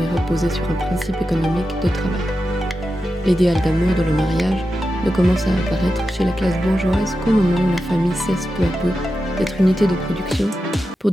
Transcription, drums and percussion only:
1.02 finger snap medium
2.71 finger snap medium
4.40 finger snap medium
6.09 finger snap medium
7.78 finger snap medium
9.47 finger snap medium
10.31 kick loud
10.31 snare soft
10.31 closed hi-hat medium
10.52 closed hi-hat medium
10.73 kick medium
10.73 snare soft
10.73 closed hi-hat medium

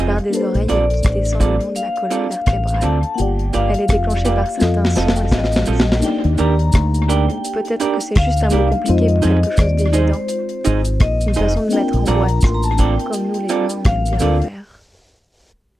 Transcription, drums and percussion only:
0.18 closed hi-hat soft
0.33 closed hi-hat medium
0.33 cabasa medium
0.54 closed hi-hat soft
0.68 closed hi-hat medium
0.68 cabasa soft
0.90 closed hi-hat medium
1.03 kick loud
1.03 cross-stick loud
1.03 closed hi-hat medium
1.03 cabasa medium
1.25 closed hi-hat medium
1.25 cabasa soft
1.41 kick medium
1.41 closed hi-hat medium
1.41 cabasa medium
1.61 closed hi-hat medium
1.76 closed hi-hat medium
1.76 cabasa medium
1.96 closed hi-hat soft
2.11 closed hi-hat medium
2.11 cabasa medium
2.31 closed hi-hat soft
2.31 cabasa medium
2.46 kick loud
2.46 cross-stick loud
2.46 closed hi-hat medium
2.67 closed hi-hat medium
2.67 cabasa soft
2.81 closed hi-hat medium
2.81 cabasa medium
3.03 closed hi-hat soft
3.18 closed hi-hat medium
3.18 cabasa medium
3.39 closed hi-hat soft
3.53 closed hi-hat medium
3.53 cabasa soft
3.74 closed hi-hat medium
3.88 kick medium
3.88 cross-stick loud
3.88 closed hi-hat medium
3.88 cabasa medium
4.10 closed hi-hat soft
4.10 cabasa soft
4.25 closed hi-hat medium
4.25 cabasa medium
4.46 closed hi-hat medium
4.60 snare soft
4.60 cabasa medium
4.85 snare medium
4.95 snare medium
4.95 cabasa medium
5.08 snare medium
5.16 cabasa medium
5.31 kick loud
5.31 snare medium
5.44 snare medium
5.52 cabasa medium
5.56 snare medium
5.66 cabasa medium
5.80 snare medium
5.92 snare medium
6.02 closed hi-hat medium
6.02 cabasa medium
6.24 closed hi-hat soft
6.38 closed hi-hat medium
6.38 cabasa medium
6.59 closed hi-hat medium
6.72 kick loud
6.72 cross-stick loud
6.72 closed hi-hat medium
6.72 cabasa medium
6.94 closed hi-hat medium
6.94 cabasa medium
7.10 closed hi-hat medium
7.10 cabasa medium
7.30 closed hi-hat medium
7.44 closed hi-hat medium
7.44 cabasa medium
7.65 closed hi-hat medium
7.80 closed hi-hat medium
7.80 cabasa medium
8.00 closed hi-hat medium
8.00 cabasa medium
8.15 kick loud
8.15 cross-stick loud
8.15 closed hi-hat loud
8.36 closed hi-hat medium
8.36 cabasa medium
8.50 closed hi-hat medium
8.50 cabasa medium
8.72 closed hi-hat soft
8.86 closed hi-hat medium
8.86 cabasa medium
9.08 closed hi-hat medium
9.22 closed hi-hat medium
9.22 cabasa medium
9.43 closed hi-hat medium
9.57 kick loud
9.57 cross-stick loud
9.57 closed hi-hat medium
9.57 cabasa medium
9.78 closed hi-hat medium
9.78 cabasa soft
9.93 closed hi-hat medium
9.93 cabasa medium
10.13 closed hi-hat medium
10.28 closed hi-hat medium
10.28 cabasa medium
10.49 closed hi-hat medium
10.64 closed hi-hat medium
10.64 cabasa medium
10.85 closed hi-hat medium
10.85 cabasa medium
11.00 kick loud
11.00 cross-stick loud
11.00 closed hi-hat loud
11.21 closed hi-hat medium
11.21 cabasa medium
11.34 closed hi-hat medium
11.34 cabasa medium
11.57 closed hi-hat soft
11.70 closed hi-hat medium
11.70 cabasa medium
11.93 closed hi-hat medium
12.06 closed hi-hat medium
12.06 cabasa medium
12.28 closed hi-hat medium
12.41 kick loud
12.41 cross-stick loud
12.41 closed hi-hat medium
12.41 cabasa medium
12.63 closed hi-hat medium
12.63 cabasa medium
12.78 kick medium
12.78 closed hi-hat medium
12.78 cabasa medium
12.99 closed hi-hat medium
13.13 closed hi-hat medium
13.13 cabasa medium
13.34 closed hi-hat medium
13.49 closed hi-hat medium
13.49 cabasa medium
13.69 closed hi-hat medium
13.69 cabasa medium
13.85 kick loud
13.85 cross-stick loud
13.85 closed hi-hat loud
14.06 closed hi-hat medium
14.06 cabasa medium
14.19 closed hi-hat medium
14.19 cabasa medium
14.42 closed hi-hat soft

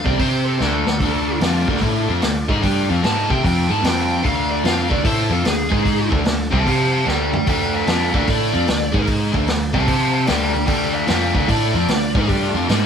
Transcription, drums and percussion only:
0.06 kick loud
0.19 kick medium
0.19 open hi-hat soft
0.61 snare medium
0.87 snare medium
1.00 kick medium
1.00 open hi-hat soft
1.41 snare loud
1.41 open hi-hat medium
1.68 kick loud
1.76 snare soft
1.82 kick medium
1.82 open hi-hat medium
2.22 snare loud
2.22 open hi-hat medium
2.49 kick loud
2.63 kick medium
2.63 open hi-hat soft
3.04 snare loud
3.04 open hi-hat soft
3.30 kick loud
3.45 kick loud
3.45 open hi-hat medium
3.84 snare loud
3.84 open hi-hat medium
4.25 kick medium
4.25 open hi-hat medium
4.65 snare loud
4.65 open hi-hat medium
4.91 kick loud
5.05 kick loud
5.05 open hi-hat medium
5.45 snare loud
5.45 open hi-hat medium
5.72 kick loud
5.86 kick medium
5.86 open hi-hat medium
6.12 kick loud
6.25 snare loud
6.25 open hi-hat medium
6.53 kick loud
6.67 kick loud
6.67 open hi-hat medium
7.08 snare medium
7.33 floor tom medium
7.47 kick loud
7.47 open hi-hat medium
7.87 snare loud
7.87 open hi-hat medium
8.14 kick loud
8.27 kick loud
8.27 open hi-hat medium
8.68 snare loud
8.68 open hi-hat medium
8.94 kick loud
9.07 kick medium
9.07 open hi-hat soft
9.34 kick loud
9.47 snare loud
9.47 open hi-hat medium
9.74 kick loud
9.88 kick loud
9.88 open hi-hat medium
10.27 snare loud
10.27 open hi-hat medium
10.67 kick medium
10.67 open hi-hat soft
11.08 snare loud
11.08 open hi-hat medium
11.35 kick loud
11.49 kick medium
11.49 open hi-hat medium
11.88 snare loud
11.88 open hi-hat medium
12.15 kick loud
12.29 kick medium
12.29 open hi-hat medium
12.69 snare loud
12.69 open hi-hat medium

